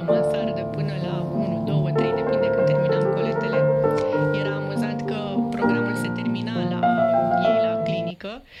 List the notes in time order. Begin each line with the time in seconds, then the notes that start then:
Already playing: E3 G3 G4 A4 E5
0.08 D2 F4 A4 D5
0.40 A2
0.71 D3
1.02 F3
1.35 A2
1.67 D3
1.96 D2 C4 F4 A4
2.12 A#4
2.27 A2 C5
2.41 A#4
2.58 D3 C5
2.74 A#4
2.89 F3 A4
3.05 G4
3.20 A3 A4
3.36 A#4
3.53 D3 C5
3.68 A#4
3.84 G2 D4 A4
3.97 C5
4.13 D3 D4 A#4
4.45 G3
4.76 A#3
5.05 G3
5.35 A#3
5.62 A#2 D4 G4 A#4
5.95 F3
6.24 A#2
6.55 F3
6.83 A#2 F5
6.98 E5
7.13 G5
7.18 F3
7.31 F5
7.45 A2 A4 C#5 E5
7.80 E3